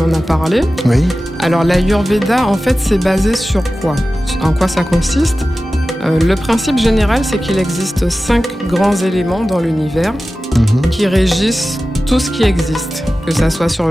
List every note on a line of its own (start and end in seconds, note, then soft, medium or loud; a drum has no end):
0.00 0.22 D2 medium
0.00 0.14 F3 medium
0.00 0.14 G#3 medium
0.00 0.14 D#4 medium
0.00 1.16 G4 medium
0.00 0.14 F5 medium
0.14 2.70 D3 medium
0.14 0.24 E4 medium
0.14 9.08 G5 medium
0.14 closed hi-hat medium
0.30 0.41 D2 loud
0.30 0.40 C4 medium
0.30 closed hi-hat soft
0.39 3.97 D4 medium
0.46 0.60 F4 medium
0.46 closed hi-hat medium
0.55 3.21 F3 medium
0.62 0.73 D2 loud
0.62 0.72 C4 medium
0.62 closed hi-hat soft
0.78 0.92 E4 medium
0.78 cross-stick loud
0.78 closed hi-hat medium
0.91 1.04 C4 medium
0.91 3.21 C5 medium
0.91 kick loud
1.10 1.24 F4 medium
1.10 2.70 E5 medium
1.10 cross-stick medium
1.10 closed hi-hat medium
1.26 1.35 C4 medium
1.26 closed hi-hat soft
1.42 1.51 C4 loud
1.42 closed hi-hat medium
1.58 1.67 E4 loud
1.74 1.91 D1 medium
1.74 1.83 C4 medium
1.74 closed hi-hat medium
1.90 2.00 D2 medium
1.90 2.04 F4 medium
1.90 closed hi-hat medium
2.06 2.15 C4 medium
2.06 closed hi-hat medium
2.22 2.36 E4 medium
2.22 cross-stick loud
2.38 2.47 C4 medium
2.38 cross-stick medium
2.38 closed hi-hat medium
2.54 2.68 F4 medium
2.54 closed hi-hat soft
2.70 3.97 G3 medium
2.70 2.79 D4 medium
2.70 kick loud
2.70 closed hi-hat medium
2.86 2.96 G1 medium
2.86 2.95 D4 loud
2.86 closed hi-hat soft
2.94 3.97 A4 medium
3.01 4.48 A#3 medium
3.01 3.11 G4 loud
3.01 closed hi-hat medium
3.17 3.28 G1 loud
3.17 3.27 D4 medium
3.17 closed hi-hat soft
3.27 5.25 F5 medium
3.33 3.48 A4 medium
3.33 cross-stick loud
3.33 closed hi-hat medium
3.49 3.59 D4 medium
3.49 kick loud
3.65 3.80 G4 medium
3.65 cross-stick medium
3.65 closed hi-hat medium
3.81 3.91 D4 medium
3.81 cross-stick soft
3.81 closed hi-hat soft
3.97 4.37 F1 loud
3.97 5.25 F3 medium
3.97 4.11 G4 medium
3.97 closed hi-hat medium
4.13 4.23 C4 medium
4.13 5.25 D#4 medium
4.29 4.39 C4 loud
4.29 cross-stick soft
4.29 closed hi-hat medium
4.45 4.56 C2 medium
4.45 4.55 F4 loud
4.45 kick loud
4.45 closed hi-hat medium
4.55 5.25 G#3 medium
4.55 6.19 G4 medium
4.61 4.71 C4 medium
4.61 closed hi-hat medium
4.77 4.91 G4 medium
4.77 cross-stick loud
4.93 5.11 D#1 medium
4.93 5.02 C4 medium
4.93 cross-stick medium
4.93 closed hi-hat medium
5.09 5.30 D2 medium
5.09 5.23 F4 medium
5.09 cross-stick medium
5.09 closed hi-hat soft
5.20 closed hi-hat soft
5.25 7.80 D3 medium
5.25 5.34 C4 medium
5.25 kick loud
5.25 closed hi-hat medium
5.41 5.52 D2 loud
5.41 5.55 F4 medium
5.41 closed hi-hat soft
5.57 8.31 F3 medium
5.57 5.66 C4 medium
5.57 closed hi-hat medium
5.71 5.83 D2 loud
5.71 5.82 C4 medium
5.71 9.08 D4 medium
5.71 closed hi-hat medium
5.89 5.98 E4 loud
5.89 cross-stick loud
5.89 closed hi-hat medium
6.05 6.14 C4 medium
6.21 6.35 F4 medium
6.21 kick loud
6.21 cross-stick medium
6.21 closed hi-hat medium
6.37 6.46 C4 medium
6.37 8.31 C5 medium
6.37 7.80 E5 medium
6.37 closed hi-hat medium
6.53 6.67 E4 medium
6.53 closed hi-hat medium
6.69 6.78 C4 medium
6.85 7.02 D1 loud
6.85 6.99 F4 medium
6.85 closed hi-hat medium
7.00 7.11 D2 medium
7.00 7.10 C4 medium
7.00 kick loud
7.00 closed hi-hat soft
7.16 7.26 C4 loud
7.16 closed hi-hat medium
7.32 7.42 E4 loud
7.32 cross-stick loud
7.48 7.58 C4 medium
7.48 cross-stick medium
7.48 closed hi-hat soft
7.54 closed hi-hat soft
7.59 closed hi-hat soft
7.64 7.78 F4 medium
7.64 closed hi-hat medium
7.70 closed hi-hat medium
7.75 closed hi-hat medium
7.80 9.08 G3 medium
7.80 7.90 D4 medium
7.80 closed hi-hat medium
7.96 8.07 G1 medium
7.96 8.10 G4 medium
7.96 kick loud
7.96 closed hi-hat soft
8.12 8.22 D4 medium
8.12 closed hi-hat medium
8.28 8.39 G1 loud
8.28 8.42 A4 medium
8.28 closed hi-hat medium
8.38 9.59 A#3 medium
8.38 9.08 A4 medium
8.38 10.36 F5 medium
8.44 8.54 D4 medium
8.44 cross-stick loud
8.44 closed hi-hat medium
8.60 8.69 D4 medium
8.60 cross-stick medium
8.76 8.85 G4 loud
8.76 cross-stick medium
8.76 closed hi-hat soft
8.84 closed hi-hat soft
8.92 9.01 D4 medium
8.92 cross-stick soft
8.92 closed hi-hat medium
9.00 closed hi-hat medium
9.08 10.36 F3 medium
9.49 10.36 D#4 medium
9.65 11.38 G4 medium
9.65 10.36 G#4 medium
10.04 closed hi-hat medium
10.20 closed hi-hat medium
10.22 closed hi-hat medium
10.25 closed hi-hat soft
10.28 closed hi-hat medium
10.30 closed hi-hat soft
10.33 12.91 D3 medium
10.33 10.45 C4 medium
10.33 closed hi-hat soft
10.44 closed hi-hat medium
10.52 10.62 D2 loud
10.52 10.61 E4 medium
10.52 closed hi-hat soft
10.56 12.91 E5 medium
10.68 10.77 C4 medium
10.68 closed hi-hat loud
10.76 13.42 F3 medium
10.76 13.75 D4 medium
10.83 10.94 D2 medium
10.83 10.93 F4 medium
10.83 cross-stick medium
10.83 closed hi-hat soft
10.99 11.14 C4 medium
10.99 closed hi-hat medium
11.15 11.21 A4 medium
11.15 kick medium
11.15 closed hi-hat soft
11.31 11.37 C4 medium
11.31 cross-stick loud
11.31 closed hi-hat loud
11.31 cowbell loud
11.47 11.57 C5 medium
11.47 13.42 C5 medium
11.47 closed hi-hat soft
11.63 11.73 C4 medium
11.63 closed hi-hat medium
11.79 11.89 C4 medium
11.79 closed hi-hat soft
11.95 12.13 D1 medium
11.95 12.05 E4 medium
11.95 closed hi-hat loud
12.11 12.22 D2 medium
12.11 12.21 C4 medium
12.11 closed hi-hat soft
12.27 12.37 F4 medium
12.27 closed hi-hat medium
12.43 12.57 C4 medium
12.43 kick loud
12.43 closed hi-hat soft
12.43 cowbell medium
12.59 12.65 A4 medium
12.59 cross-stick loud
12.59 closed hi-hat loud
12.75 12.81 C4 medium
12.75 cross-stick medium
12.75 closed hi-hat soft
12.75 cowbell medium
12.91 13.75 G3 medium
12.91 13.00 D5 medium
12.91 closed hi-hat medium
13.07 13.18 G1 loud
13.07 13.16 D4 medium
13.07 closed hi-hat soft
13.23 13.32 D4 medium
13.28 13.75 A4 medium
13.28 closed hi-hat loud
13.39 13.49 G1 loud
13.39 13.48 G4 medium
13.39 cross-stick medium
13.39 closed hi-hat soft
13.48 13.75 A#3 medium
13.48 13.75 F5 medium
13.55 13.64 D4 medium
13.55 closed hi-hat medium
13.71 13.75 A4 medium
13.71 kick medium
13.71 closed hi-hat soft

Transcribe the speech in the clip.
en a parlé. Oui. Alors, l'Ayurveda, en fait, c'est basé sur quoi? En quoi ça consiste? Euh, Le principe général, c'est qu'il existe cinq grands éléments dans l'univers Mhm. qui régissent tout ce qui existe, que ça soit sur